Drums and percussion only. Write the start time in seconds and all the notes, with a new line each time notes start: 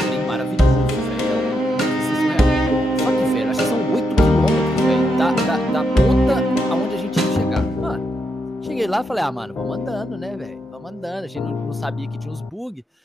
0.00 cross-stick
0.59 kick, ride
0.89 ride
1.19 ride
1.79 cross-stick, ride
2.39 kick, ride
2.99 ride
3.59 cross-stick, ride
4.18 kick, ride
4.48 ride
4.78 ride
5.37 cross-stick, ride
5.97 kick, ride
6.57 ride
7.16 snare
7.36 mid tom
7.56 floor tom